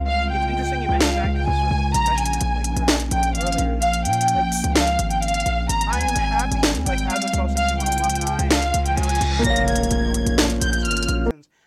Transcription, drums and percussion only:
1.00 finger snap loud
1.00 snare loud
1.94 closed hi-hat medium
2.06 closed hi-hat medium
2.18 closed hi-hat medium
2.25 closed hi-hat medium
2.33 closed hi-hat medium
2.41 closed hi-hat medium
2.64 closed hi-hat medium
2.77 closed hi-hat medium
2.88 finger snap loud
2.88 snare loud
2.88 closed hi-hat medium
3.00 closed hi-hat medium
3.11 closed hi-hat medium
3.23 closed hi-hat medium
3.35 closed hi-hat medium
3.41 closed hi-hat medium
3.47 closed hi-hat medium
3.52 closed hi-hat medium
3.58 closed hi-hat medium
3.82 closed hi-hat medium
3.93 closed hi-hat medium
4.05 closed hi-hat medium
4.13 closed hi-hat medium
4.21 closed hi-hat medium
4.28 closed hi-hat medium
4.52 open hi-hat medium
4.64 closed hi-hat medium
4.76 finger snap loud
4.76 snare loud
4.76 closed hi-hat medium
4.87 closed hi-hat medium
4.99 closed hi-hat medium
5.11 closed hi-hat medium
5.22 closed hi-hat medium
5.28 closed hi-hat medium
5.34 closed hi-hat medium
5.40 closed hi-hat medium
5.46 closed hi-hat medium
5.69 closed hi-hat medium
5.81 closed hi-hat medium
5.93 closed hi-hat medium
6.01 closed hi-hat medium
6.08 closed hi-hat medium
6.16 closed hi-hat medium
6.39 closed hi-hat medium
6.52 closed hi-hat medium
6.63 finger snap loud
6.63 snare loud
6.63 closed hi-hat medium
6.75 closed hi-hat medium
6.86 closed hi-hat medium
6.98 closed hi-hat medium
7.10 closed hi-hat medium
7.16 closed hi-hat medium
7.22 closed hi-hat medium
7.28 closed hi-hat medium
7.33 closed hi-hat medium
7.57 closed hi-hat medium
7.69 closed hi-hat medium
7.80 closed hi-hat medium
7.86 closed hi-hat medium
7.92 closed hi-hat medium
7.98 closed hi-hat medium
8.04 closed hi-hat medium
8.10 closed hi-hat medium
8.15 closed hi-hat medium
8.21 closed hi-hat medium
8.27 closed hi-hat medium
8.39 closed hi-hat medium
8.51 finger snap loud
8.51 snare loud
8.51 closed hi-hat medium
8.62 closed hi-hat medium
8.74 closed hi-hat medium
8.86 closed hi-hat medium
8.97 closed hi-hat medium
9.03 closed hi-hat medium
9.09 closed hi-hat medium
9.15 closed hi-hat medium
9.21 closed hi-hat medium
9.44 closed hi-hat medium
9.56 closed hi-hat medium
9.68 closed hi-hat medium
9.76 closed hi-hat medium
9.83 closed hi-hat medium
9.91 closed hi-hat medium
10.14 closed hi-hat medium
10.27 closed hi-hat medium
10.38 finger snap loud
10.38 snare loud
10.38 closed hi-hat medium
10.50 closed hi-hat medium
10.61 closed hi-hat medium
10.73 closed hi-hat medium
10.85 closed hi-hat medium
10.91 closed hi-hat medium
10.97 closed hi-hat medium
11.03 closed hi-hat medium
11.08 closed hi-hat medium

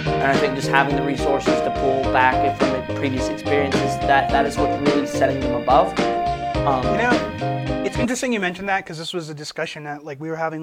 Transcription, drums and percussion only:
0.06 kick medium
0.06 snare soft
0.06 closed hi-hat medium
0.06 tambourine medium
0.20 closed hi-hat soft
0.34 snare loud
0.34 clap medium
0.34 closed hi-hat medium
0.34 tambourine medium
0.62 closed hi-hat medium
0.62 tambourine soft
0.77 snare soft
0.90 kick medium
0.90 closed hi-hat medium
1.18 kick medium
1.18 closed hi-hat medium
1.18 tambourine medium
1.47 snare loud
1.47 clap medium
1.47 closed hi-hat medium
1.47 tambourine medium
1.62 closed hi-hat soft
1.75 kick loud
1.75 open hi-hat medium
1.75 tambourine medium
2.03 kick loud
2.03 closed hi-hat medium
2.03 tambourine medium
2.19 snare soft
2.32 kick medium
2.32 closed hi-hat medium
2.32 tambourine medium
2.47 closed hi-hat soft
2.60 snare loud
2.60 clap medium
2.60 closed hi-hat medium
2.60 tambourine medium
2.90 closed hi-hat medium
3.04 snare soft
3.17 kick loud
3.17 closed hi-hat medium
3.17 tambourine soft
3.46 closed hi-hat medium
3.46 tambourine medium
3.72 snare loud
3.72 clap loud
3.72 closed hi-hat medium
3.72 tambourine medium
3.88 closed hi-hat soft
4.01 kick medium
4.01 closed hi-hat medium
4.01 tambourine medium
4.29 kick loud
4.29 closed hi-hat medium
4.29 tambourine medium
4.44 snare soft
4.57 kick loud
4.57 snare soft
4.57 closed hi-hat medium
4.57 tambourine medium
4.72 closed hi-hat soft
4.86 snare loud
4.86 clap loud
4.86 closed hi-hat medium
4.86 tambourine medium
5.14 closed hi-hat medium
5.14 tambourine soft
5.29 snare soft
5.41 kick medium
5.41 closed hi-hat medium
5.41 tambourine soft
5.70 kick loud
5.70 closed hi-hat medium
5.70 tambourine medium
5.97 snare loud
5.97 clap medium
5.97 closed hi-hat medium
5.97 tambourine medium
6.13 closed hi-hat soft
6.26 kick loud
6.26 open hi-hat medium
6.26 tambourine medium
6.55 kick loud
6.55 closed hi-hat medium
6.55 tambourine medium
6.70 snare soft
6.83 kick loud
6.83 snare soft
6.83 closed hi-hat medium
6.83 tambourine medium
6.97 closed hi-hat soft
7.10 snare loud
7.10 clap medium
7.10 closed hi-hat medium
7.10 tambourine loud
7.38 closed hi-hat medium
7.38 tambourine soft
7.67 kick loud
7.67 closed hi-hat medium
7.67 tambourine soft
7.95 kick loud
7.95 closed hi-hat medium
7.95 tambourine medium

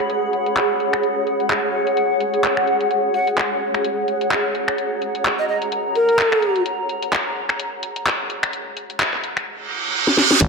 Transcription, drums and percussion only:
0.10 closed hi-hat medium
0.33 closed hi-hat medium
0.46 closed hi-hat soft
0.57 clap loud
0.57 closed hi-hat medium
0.80 closed hi-hat soft
0.93 finger snap medium
0.93 closed hi-hat soft
1.03 closed hi-hat medium
1.27 closed hi-hat soft
1.40 closed hi-hat soft
1.50 clap loud
1.50 closed hi-hat medium
1.87 closed hi-hat soft
1.97 closed hi-hat medium
2.21 closed hi-hat medium
2.34 closed hi-hat soft
2.44 clap loud
2.44 closed hi-hat medium
2.57 finger snap medium
2.67 closed hi-hat soft
2.81 closed hi-hat soft
2.91 closed hi-hat medium
3.14 closed hi-hat soft
3.27 closed hi-hat soft
3.38 clap loud
3.38 closed hi-hat medium
3.74 finger snap medium
3.74 closed hi-hat soft
3.85 closed hi-hat medium
4.08 closed hi-hat medium
4.21 closed hi-hat soft
4.31 clap loud
4.31 closed hi-hat medium
4.55 closed hi-hat soft
4.68 finger snap medium
4.68 closed hi-hat soft
4.78 closed hi-hat medium
5.02 closed hi-hat soft
5.15 closed hi-hat soft
5.25 clap loud
5.25 closed hi-hat medium
5.62 closed hi-hat soft
5.72 closed hi-hat medium
5.95 closed hi-hat medium
6.09 closed hi-hat soft
6.19 clap loud
6.19 closed hi-hat medium
6.32 finger snap medium
6.42 closed hi-hat soft
6.56 closed hi-hat soft
6.66 closed hi-hat medium
6.89 closed hi-hat soft
7.02 closed hi-hat soft
7.13 clap loud
7.13 closed hi-hat medium
7.49 finger snap medium
7.49 closed hi-hat soft
7.60 closed hi-hat medium
7.83 closed hi-hat medium
7.96 closed hi-hat soft
8.06 clap loud
8.06 closed hi-hat medium
8.30 closed hi-hat soft
8.43 finger snap medium
8.43 closed hi-hat medium
8.53 closed hi-hat medium
8.77 closed hi-hat soft
8.90 closed hi-hat soft
9.00 clap loud
9.00 closed hi-hat medium
9.13 clap soft
9.24 closed hi-hat soft
9.37 finger snap medium
9.37 closed hi-hat soft
10.07 snare soft
10.17 snare medium
10.31 snare medium
10.41 kick loud
10.41 closed hi-hat medium

